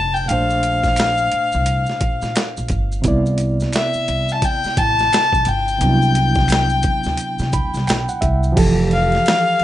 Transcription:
0.00 0.25 F1 medium
0.00 0.24 A#2 medium
0.00 0.25 A3 medium
0.00 0.26 D4 medium
0.00 0.31 C5 medium
0.00 0.16 A5 medium
0.14 0.30 G5 medium
0.14 maracas soft
0.26 3.00 A#2 medium
0.26 3.01 A3 medium
0.26 2.36 F5 medium
0.26 closed hi-hat medium
0.26 maracas soft
0.30 1.29 A#1 loud
0.30 3.02 D4 medium
0.30 3.03 C5 medium
0.50 maracas soft
0.63 closed hi-hat medium
0.63 maracas soft
0.83 kick medium
0.83 snare soft
0.83 maracas soft
0.96 finger snap medium
0.96 snare loud
0.96 closed hi-hat medium
0.96 maracas medium
1.17 maracas soft
1.32 muted upright bass stroke soft
1.32 closed hi-hat medium
1.52 1.84 C2 medium
1.52 maracas soft
1.66 closed hi-hat medium
1.66 maracas medium
1.86 snare soft
1.86 maracas soft
2.01 2.19 A#1 medium
2.01 kick medium
2.01 closed hi-hat medium
2.22 2.34 A#2 medium
2.22 snare soft
2.22 maracas soft
2.36 finger snap medium
2.36 snare loud
2.36 closed hi-hat medium
2.36 maracas medium
2.57 2.69 A#1 medium
2.57 maracas soft
2.68 3.00 G1 medium
2.68 kick medium
2.68 closed hi-hat medium
2.68 maracas soft
2.92 maracas soft
3.02 3.64 C2 loud
3.02 5.75 C3 medium
3.02 5.76 B3 medium
3.02 kick loud
3.02 closed hi-hat medium
3.02 maracas soft
3.06 5.77 E4 medium
3.06 5.78 D5 medium
3.26 maracas soft
3.38 closed hi-hat medium
3.38 maracas soft
3.60 snare soft
3.60 maracas soft
3.73 4.34 E5 medium
3.73 finger snap medium
3.73 snare medium
3.73 closed hi-hat medium
3.73 maracas medium
3.93 muted upright bass stroke soft
3.93 maracas soft
4.08 4.38 C2 medium
4.08 closed hi-hat medium
4.29 4.46 A5 medium
4.29 maracas soft
4.42 4.79 G5 loud
4.42 kick medium
4.42 closed hi-hat medium
4.42 maracas medium
4.64 muted upright bass stroke soft
4.64 snare soft
4.64 maracas soft
4.77 5.07 A1 medium
4.77 5.50 A5 loud
4.77 kick loud
4.77 closed hi-hat medium
4.99 snare soft
4.99 maracas soft
5.13 finger snap medium
5.13 snare loud
5.13 closed hi-hat medium
5.13 maracas medium
5.33 5.45 B1 medium
5.33 kick medium
5.33 maracas soft
5.45 5.76 G1 medium
5.45 7.89 G5 medium
5.45 closed hi-hat medium
5.45 maracas soft
5.68 maracas soft
5.78 6.80 C2 loud
5.78 8.52 C3 medium
5.78 8.53 B3 medium
5.78 closed hi-hat medium
5.78 maracas soft
5.83 8.55 F#3 medium
5.83 5.90 D4 soft
5.89 8.57 E4 medium
6.02 maracas soft
6.15 closed hi-hat medium
6.15 maracas soft
6.35 kick medium
6.35 snare soft
6.35 maracas soft
6.48 finger snap medium
6.48 closed hi-hat medium
6.48 maracas medium
6.52 snare loud
6.69 maracas soft
6.83 muted upright bass stroke soft
6.83 kick medium
6.83 closed hi-hat medium
6.83 maracas soft
7.04 7.17 D2 medium
7.04 snare soft
7.04 maracas soft
7.17 closed hi-hat medium
7.17 maracas medium
7.39 7.51 C3 medium
7.39 snare soft
7.39 maracas soft
7.53 7.71 D2 medium
7.53 7.85 B5 medium
7.53 kick medium
7.53 closed hi-hat medium
7.53 maracas soft
7.74 7.86 C2 medium
7.74 snare soft
7.74 maracas soft
7.87 8.06 B1 medium
7.87 8.07 G5 medium
7.87 finger snap medium
7.87 snare loud
7.87 closed hi-hat medium
7.87 maracas medium
8.09 8.21 F#5 medium
8.09 maracas soft
8.21 8.52 C2 medium
8.21 8.54 E5 medium
8.21 kick medium
8.21 closed hi-hat medium
8.21 maracas soft
8.43 maracas soft
8.52 9.63 E3 medium
8.52 9.63 F3 medium
8.52 9.63 G4 medium
8.57 9.16 F1 loud
8.57 9.63 A4 medium
8.57 kick loud
8.57 crash loud
8.57 ride medium
8.91 9.63 F5 medium
8.91 ride medium
9.12 snare soft
9.12 ride soft
9.26 snare loud
9.26 ride medium
9.60 ride medium

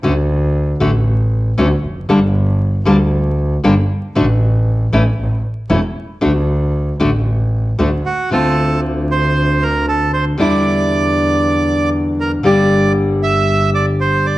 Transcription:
0.03 0.77 D2 loud
0.03 0.12 D3 medium
0.03 0.12 A3 medium
0.03 0.13 C#4 medium
0.03 0.13 F#4 medium
0.80 1.54 A1 loud
0.80 0.89 D3 medium
0.80 0.90 A3 medium
0.80 0.90 C#4 medium
0.80 0.90 F#4 medium
1.58 1.80 D2 medium
1.58 1.67 D3 medium
1.58 1.67 A3 medium
1.58 1.67 C#4 medium
1.58 1.68 F#4 medium
1.84 2.09 F1 medium
2.09 2.83 G1 loud
2.09 2.18 D3 medium
2.09 2.18 G3 medium
2.09 2.19 A#3 medium
2.09 2.19 D4 medium
2.09 2.19 A4 medium
2.85 3.60 D2 medium
2.85 2.95 D3 medium
2.85 2.96 G3 medium
2.85 2.96 A#3 medium
2.85 2.96 D4 medium
2.85 2.96 A4 loud
3.64 3.86 G1 loud
3.64 3.73 D3 medium
3.64 3.73 G3 medium
3.64 3.73 A#3 medium
3.64 3.73 D4 medium
3.64 3.73 A4 medium
4.15 4.89 A1 loud
4.15 4.25 D3 medium
4.15 4.25 A3 medium
4.15 4.25 D4 medium
4.15 4.25 F#4 medium
4.92 5.14 A1 loud
4.92 5.02 E3 medium
4.92 5.02 A3 medium
4.92 5.02 C#4 medium
4.92 5.02 E4 medium
5.18 5.40 A1 medium
5.70 5.92 E1 medium
5.70 5.79 E3 medium
5.70 5.79 A3 medium
5.70 5.79 C#4 medium
5.70 5.79 E4 medium
6.21 6.96 D2 loud
6.21 6.31 D3 medium
6.21 6.31 A3 medium
6.21 6.31 D4 medium
6.21 6.31 F#4 medium
7.00 7.75 A1 medium
7.00 7.09 D3 medium
7.00 7.09 A3 medium
7.00 7.09 D4 medium
7.00 7.10 F#4 medium
7.78 8.01 D2 medium
7.78 7.88 D3 medium
7.78 7.88 A3 medium
7.78 7.88 D4 medium
7.78 7.88 F#4 medium
8.06 8.30 F#4 medium
8.30 10.29 D2 medium
8.30 10.36 D3 medium
8.30 10.38 A3 medium
8.30 10.38 C4 medium
8.30 10.39 F4 medium
8.30 8.80 A4 medium
9.11 9.64 C5 medium
9.62 9.86 A#4 medium
9.88 10.12 A4 medium
10.13 10.25 C5 medium
10.38 12.34 E2 medium
10.38 12.42 D3 medium
10.38 12.43 G3 medium
10.38 12.44 D4 medium
10.38 12.44 E4 medium
10.38 11.90 D5 medium
12.20 12.32 A#4 medium
12.43 14.38 G1 medium
12.43 14.38 D3 medium
12.43 14.38 G3 medium
12.43 14.38 A#3 medium
12.43 14.38 D4 medium
12.43 14.38 G4 medium
12.43 12.93 D5 medium
13.23 13.70 E5 loud
13.75 13.86 D5 medium
14.01 14.26 C5 medium
14.26 14.38 D5 medium

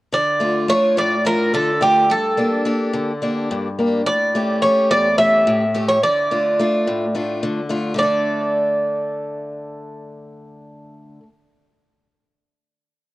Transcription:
0.12 0.67 D3 medium
0.12 0.65 D5 medium
0.40 0.67 A3 soft
0.40 0.68 D4 soft
0.40 0.68 F4 soft
0.68 1.13 A3 soft
0.68 1.14 D4 soft
0.68 1.14 F4 soft
0.68 0.95 C#5 medium
0.97 1.51 A2 medium
0.97 1.26 D5 medium
1.25 1.70 A3 soft
1.25 1.70 D4 soft
1.25 1.70 F4 medium
1.25 1.54 A#4 medium
1.53 2.08 D3 medium
1.53 1.80 A4 medium
1.81 2.03 A3 soft
1.81 2.04 D4 soft
1.81 2.04 F4 soft
1.81 2.11 G4 medium
2.10 2.64 G2 medium
2.10 3.75 A4 medium
2.37 2.64 A#3 soft
2.37 2.65 D4 soft
2.37 2.65 G4 soft
2.65 3.10 A#3 soft
2.65 3.11 D4 soft
2.65 3.11 G4 medium
2.93 3.48 D3 medium
3.22 3.67 A#3 soft
3.22 3.67 D4 soft
3.22 3.67 G4 soft
3.51 4.05 G2 medium
3.79 4.01 A#3 medium
3.79 4.01 D4 soft
3.79 4.01 G4 soft
4.06 4.61 A2 medium
4.06 4.59 D5 medium
4.35 4.62 A3 soft
4.35 4.62 C#4 soft
4.35 4.62 G4 soft
4.62 5.08 A3 soft
4.62 5.08 C#4 soft
4.62 5.08 G4 medium
4.62 4.88 C#5 medium
4.91 5.45 E2 medium
4.91 5.18 D5 medium
5.18 5.63 A3 soft
5.18 5.64 C#4 soft
5.18 5.64 G4 soft
5.18 5.84 E5 medium
5.47 6.01 A2 medium
5.75 5.97 A3 medium
5.75 5.97 C#4 soft
5.75 5.97 G4 soft
5.89 6.03 C#5 medium
6.03 6.57 D3 medium
6.03 7.39 D5 medium
6.31 6.58 A3 soft
6.31 6.59 D4 soft
6.31 6.59 F4 soft
6.59 7.04 A3 medium
6.59 7.04 D4 soft
6.59 7.04 F4 medium
6.87 7.41 A2 medium
7.15 7.59 A3 soft
7.15 7.60 D4 soft
7.15 7.60 F4 soft
7.43 7.93 D3 medium
7.69 7.92 A3 soft
7.69 7.92 D4 soft
7.69 7.93 F4 soft
7.94 11.18 D3 medium
7.94 11.20 A3 soft
7.94 11.22 D4 soft
7.99 8.03 F4 soft
7.99 11.23 D5 medium
8.03 11.27 A4 medium

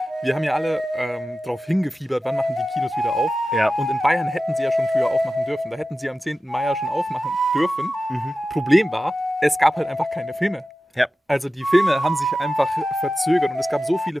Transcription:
0.09 1.86 D#5 medium
2.24 2.58 E5 medium
2.57 2.94 F#5 medium
2.92 3.29 G#5 loud
3.28 3.68 A#5 medium
3.67 4.02 G#5 medium
4.00 4.38 F#5 medium
4.36 6.15 E5 loud
6.49 6.87 G#5 medium
6.85 7.25 A5 medium
7.23 7.59 B5 medium
7.58 7.96 C#6 medium
7.94 8.38 A5 medium
8.36 8.81 G#5 medium
8.82 9.76 F#5 medium
9.74 10.64 E5 medium
11.62 12.05 C#6 loud
12.04 12.45 B5 medium
12.44 12.83 A5 loud
12.81 13.20 G5 medium
13.19 13.57 F#5 medium
13.55 13.91 E5 medium
13.92 14.09 A5 medium

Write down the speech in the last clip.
wir haben ja alle ähm, darauf hingefiebert, wann machen die Kinos wieder auf. Ja. Und in Bayern hätten sie ja schon früher aufmachen dürfen. Da hätten sie am 10. Mai ja schon aufmachen dürfen. Mhm. Problem war, es gab halt einfach keine Filme. Ja. Also die Filme haben sich einfach verzögert und es gab so viele